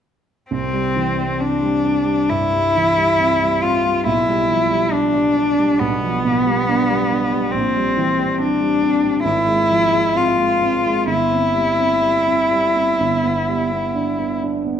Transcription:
0.51 grand piano C2, cello C4
0.73 grand piano G3
0.96 grand piano E3
1.19 grand piano G3
1.40 grand piano C4, cello D4
1.62 grand piano G3
1.84 grand piano C4
2.05 grand piano G3
2.29 grand piano G2, cello E4
2.53 grand piano G3
2.76 grand piano E3
2.98 grand piano G3
3.20 grand piano C4
3.43 grand piano G3
3.63 grand piano C4, cello F4
3.86 grand piano G3
4.06 grand piano B1, cello E4
4.28 grand piano G3
4.50 grand piano F3
4.71 grand piano G3
4.93 cello D4, grand piano D4
5.15 grand piano G3
5.37 grand piano D4
5.59 grand piano G3
5.79 grand piano B1, cello B3
6.04 grand piano F3
6.25 grand piano B2
6.46 grand piano G3
6.68 grand piano D4
6.90 grand piano G3
7.11 grand piano D4
7.34 grand piano G3
7.51 grand piano A#1, cello C4
7.76 grand piano G3
7.97 grand piano E3
8.19 grand piano G3
8.38 grand piano C4, cello D4
8.61 grand piano G3
8.82 grand piano C4
9.03 grand piano G3
9.24 grand piano G#1, cello E4
9.47 grand piano G#3
9.70 grand piano F3
9.92 grand piano G#3
10.15 grand piano C4, cello F4
10.38 grand piano G#3
10.62 grand piano C4
10.85 grand piano G#3
11.07 grand piano G1, cello E4
11.31 grand piano C4
11.54 grand piano G3
11.79 grand piano C4
12.02 grand piano G3
12.27 grand piano C4
12.51 grand piano G3
12.76 grand piano C4
13.00 grand piano G1
13.24 grand piano B3
13.48 grand piano G3
13.72 grand piano B3
13.95 grand piano D4
14.19 grand piano B3
14.42 grand piano D4
14.65 grand piano B3

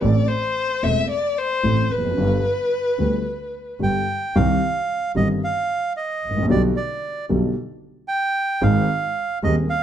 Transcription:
0.01 upright piano A1 A2 E3 A3 C4 A4, double bass A1, violin D5
0.28 violin C5
0.83 upright piano E1 E2 E3 A3 C4 A4, double bass E1, violin E5
1.10 violin D5
1.38 violin C5
1.63 upright piano A1 A2 E3 A3 C4 A4, double bass A1
1.91 double bass F1, violin B4
1.98 upright piano E2
2.05 upright piano F2
2.10 upright piano F#2
2.17 upright piano G1 G2 D3 G3 B3 G4, double bass G1
2.98 upright piano D2 D3 G3 B3 G4, double bass D2
3.79 upright piano G1 G2 D3 G3 B3 G4, double bass G1, bandoneon G5
4.35 double bass C2, upright piano C2 C3 D#3 G3 C4 G4, bandoneon F5
5.15 upright piano G1 G2 D#3 G3 C4 G4, double bass G1, bandoneon D#5
5.44 bandoneon F5
5.97 bandoneon D#5
6.24 double bass A1
6.30 upright piano G#1
6.37 upright piano A1
6.42 upright piano A#1
6.49 upright piano B1 B2 D3 G3 B3 G4, double bass B1, bandoneon D5
6.76 bandoneon D5
7.29 upright piano B1 B2 D3 G3 B3 G4, double bass B1
8.08 bandoneon G5
8.61 upright piano G#1 G#2 D#3 G#3 C4 G#4, double bass G#1, bandoneon F5
9.43 upright piano D#1 D#2 D#3 G#3 C4 G#4, double bass D#2, bandoneon D#5
9.70 bandoneon F5

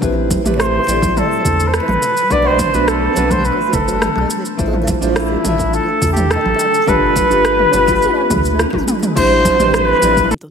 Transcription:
0.00 sub bass A1, nylon-string guitar A3 C4 E4 G4 B4, kick, cabasa
0.31 kick, muted conga, high conga, cabasa
0.44 sub bass A1, nylon-string guitar A3 C4 E4 G4 B4, mid tom, cabasa
0.60 flugelhorn C5, cross-stick, cabasa
0.85 sub bass A1, nylon-string guitar A3 C4 E4 G4, muted conga, cabasa
0.90 nylon-string guitar D5
1.02 kick, high conga, cabasa
1.17 flugelhorn A4, mid tom, cabasa
1.45 sub bass E2, kick, low conga, cabasa
1.60 cabasa
1.68 flugelhorn C5
1.74 flugelhorn B4, cross-stick, cabasa
1.88 sub bass A1, mid tom, high conga
2.02 cabasa
2.17 cabasa
2.30 sub bass B1, nylon-string guitar A3 B3 D4 F#4 B4, flugelhorn D5, kick, cabasa
2.47 flugelhorn C5
2.59 kick, mid tom, muted conga, high conga, cabasa
2.73 sub bass B1, nylon-string guitar A3 B3 D4 F#4 B4, flugelhorn B4, cabasa
2.88 flugelhorn A4, cross-stick, cabasa
3.14 sub bass B1, nylon-string guitar A3 B3 D4 F#4, muted conga, cabasa
3.18 nylon-string guitar B4
3.30 flugelhorn C5, kick, mid tom, high conga, cabasa
3.45 flugelhorn B4, cabasa
3.73 sub bass F#1, flugelhorn A4, kick, low conga, cabasa
3.88 cabasa
4.02 cross-stick, mid tom, cabasa
4.16 sub bass B1, high conga
4.30 cabasa
4.45 cabasa
4.57 sub bass A1, nylon-string guitar A3 D4 E4 F4 C5, kick, cabasa
4.73 mid tom
4.87 kick, muted conga, high conga, cabasa
5.01 sub bass A1, nylon-string guitar A3 D4 E4 F4 C5, cabasa
5.16 flugelhorn E4, cross-stick, cabasa
5.42 sub bass A1, nylon-string guitar A3 D4 F4, mid tom, muted conga, cabasa
5.47 nylon-string guitar E5
5.58 kick, high conga, cabasa
5.73 flugelhorn A4, cabasa
6.02 sub bass E2, kick, low conga, cabasa
6.12 flugelhorn G4
6.17 mid tom, cabasa
6.31 flugelhorn A4, cross-stick, cabasa
6.45 sub bass A1, high conga
6.59 cabasa
6.74 cabasa
6.86 sub bass G1, nylon-string guitar A3 D4 F4 G4 B4, flugelhorn B4, kick, mid tom, cabasa
7.16 kick, muted conga, high conga, cabasa
7.30 sub bass G1, nylon-string guitar A3 D4 F4 G4 B4, cabasa
7.45 cross-stick, cabasa
7.59 mid tom
7.71 sub bass G1, nylon-string guitar A3 D4 F4 G4, muted conga, cabasa
7.76 nylon-string guitar B4
7.87 kick, high conga, cabasa
8.02 cabasa
8.30 sub bass D2, kick, mid tom, low conga, cabasa
8.45 cabasa
8.59 cross-stick, high tom, cabasa
8.73 sub bass G1, kick, high tom, high conga
8.88 mid tom, cabasa
9.03 mid tom, cabasa
9.16 sub bass A1, nylon-string guitar G3 C4 D4 E4 C5, flugelhorn C5, kick, crash, cabasa
9.45 kick, muted conga, high conga, cabasa
9.58 sub bass A1, nylon-string guitar G3 C4 D4 E4 B4, mid tom, cabasa
9.74 flugelhorn B4, cross-stick, cabasa
10.00 sub bass A1, nylon-string guitar G3 C4 D4 E4, muted conga, cabasa
10.05 nylon-string guitar D5
10.17 kick, high conga, cabasa
10.31 flugelhorn A4, mid tom, cabasa

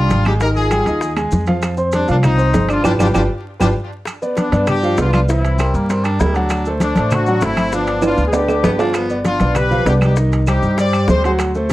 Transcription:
Already playing: grand piano G3 G4 G5, horn section D4
0.00 horn section F4
0.10 upright bass G#1, high bongo, low bongo, high conga, high timbale, maracas
0.25 grand piano G#3 G#4 G#5, horn section D#4 G4, high bongo, high conga, high timbale, claves, maracas
0.41 grand piano D#3 D#4 D#5, horn section G4 A#4, high bongo, high conga, high timbale, maracas
0.56 horn section F4 G#4, high conga, maracas
0.71 grand piano G3 G4 G5, high bongo, high conga, high timbale, claves, maracas
0.86 upright bass D#2, grand piano D#4 D#5 D#6, high bongo, high conga, high timbale, maracas
1.01 high bongo, high conga, maracas
1.16 grand piano G#3 G#4 G#5, high conga, high timbale, claves, maracas
1.32 upright bass F2, high bongo, low bongo, high conga, maracas
1.46 grand piano F3 F4 F5, high bongo, high conga, high timbale, maracas
1.62 high bongo, high conga, high timbale, claves, maracas
1.77 grand piano C4 C5 C6, high conga, maracas
1.92 horn section G3 D4, high bongo, high conga, high timbale, maracas
2.08 upright bass C2, grand piano F3 F4 F5, horn section A#3 D4, high bongo, high conga, maracas
2.23 horn section C4 D#4, high bongo, high conga, low conga, high timbale, claves, maracas
2.38 grand piano C4 C5 C6, high bongo, high conga, maracas
2.54 upright bass G1, high bongo, low bongo, high conga, high timbale, low timbale, maracas
2.69 grand piano D4 D5 D6, horn section D4 F4, high bongo, high timbale, claves, maracas
2.83 upright bass G1, horn section D4 F4 G4, grand piano F4 G4 B4, high bongo, high conga, high timbale, claves, maracas
2.99 upright bass G1, horn section D4 F4 G4, grand piano F4 G4 B4, high bongo, high conga, high timbale, claves, maracas
3.14 upright bass G1, horn section D4 F4 G4, grand piano F4 G4 B4, high bongo, high conga, high timbale, claves, maracas
3.59 upright bass G1, horn section D4 F4 G4, grand piano F4 G4 B4, high bongo, high conga, high timbale, claves, maracas
4.05 high bongo, high conga, high timbale, claves, maracas
4.22 grand piano B3 B4 D5, high conga, maracas
4.37 horn section B3 D4, high bongo, high conga, high timbale, maracas
4.52 upright bass G2, grand piano B3 B4 D5, high conga, high timbale, maracas
4.67 horn section D4 G4, high bongo, high conga, low conga, high timbale, claves, maracas
4.83 grand piano F3 F4 F5, high conga, maracas
4.97 upright bass C2, grand piano B3 B4 D5, horn section D4 F4, high bongo, low bongo, high conga, high timbale, low timbale, maracas
5.13 horn section D4 F4, high conga, high timbale, claves, maracas
5.28 grand piano E3 E4 E5, horn section C4 E4, high bongo, high conga, maracas
5.43 high bongo, high conga, high timbale, maracas
5.58 grand piano G3 G4 A#4, baritone saxophone C4, high bongo, high conga, high timbale, claves, maracas
5.74 upright bass G2, baritone saxophone A#3, high bongo, high conga, maracas
5.89 grand piano G3 G4 A#4, baritone saxophone C4, high bongo, high conga, high timbale, maracas
6.04 baritone saxophone D4, high bongo, high conga, high timbale, claves, maracas
6.20 upright bass D2, grand piano G3 G4 A#4, baritone saxophone E4, high bongo, low bongo, high conga, low timbale, maracas
6.35 grand piano F#3 F#4 F#5, baritone saxophone D4, high conga, high timbale, maracas
6.50 high bongo, high conga, high timbale, claves, maracas
6.65 grand piano A3 A4 C5, high conga, maracas
6.80 horn section A3 D4, high bongo, high conga, high timbale, maracas
6.95 upright bass A1, grand piano A3 A4 C5, high conga, high timbale, maracas
7.11 horn section D4 F#4, high bongo, high conga, low conga, high timbale, claves, maracas
7.26 grand piano F#3 F#4 F#5, high conga, maracas
7.41 upright bass G1, grand piano A3 A4 C5, horn section C4 E4, high bongo, low bongo, high conga, high timbale, maracas
7.57 high conga, high timbale, claves, maracas
7.72 grand piano F3 F4 F5, horn section B3 D4, high bongo, high conga, maracas
7.87 high bongo, high conga, high timbale, maracas
8.02 grand piano B3 B4 D5, horn section D4, high bongo, high conga, high timbale, claves, maracas
8.06 horn section F4
8.18 upright bass D2, high bongo, high conga, maracas
8.27 horn section G#4
8.32 grand piano B3 B4 D5, horn section D4 G4, high bongo, high conga, low timbale, maracas
8.48 high bongo, high conga, low timbale, claves, maracas
8.63 upright bass G1, grand piano B3 B4 D5, baritone saxophone B3, high bongo, low bongo, high conga, low timbale, maracas
8.78 grand piano F3 F4 F5, baritone saxophone D4, low timbale, maracas
8.94 baritone saxophone B3, high bongo, high conga, high timbale, claves, maracas
9.09 grand piano B3 B4 D5, high conga, maracas
9.25 horn section D4 F4, high bongo, high conga, high timbale, maracas
9.40 upright bass B1, grand piano B3 B4 D5, high conga, high timbale, maracas
9.55 horn section G4 B4, high bongo, high conga, low conga, high timbale, claves, maracas
9.71 grand piano F3 F4 F5, high conga, low conga, maracas
9.86 upright bass C2, grand piano B3 B4 D5, horn section D4 G4, high bongo, low bongo, high conga, high timbale, low timbale, maracas
10.01 horn section D#4 G4, high conga, high timbale, claves, maracas
10.16 grand piano D#3 D#4 D#5, high bongo, maracas
10.32 high bongo, high conga, high timbale, maracas
10.47 grand piano G3 G4 C5, horn section D#4 G4, high bongo, high conga, high timbale, claves, maracas
10.62 upright bass G2, high bongo, high conga, maracas
10.78 grand piano G3 G4 C5, horn section G4 D5, high bongo, high conga, high timbale, maracas
10.93 high bongo, high conga, high timbale, claves, maracas
11.08 upright bass D2, grand piano G3 G4 C5, horn section G4 C5, high bongo, low bongo, high conga, low timbale, maracas
11.24 grand piano F#3 F#4 F#5, horn section G#4 C5, high conga, high timbale, maracas
11.39 high bongo, high conga, high timbale, claves, maracas
11.55 grand piano A3 A4 C5, high conga, maracas

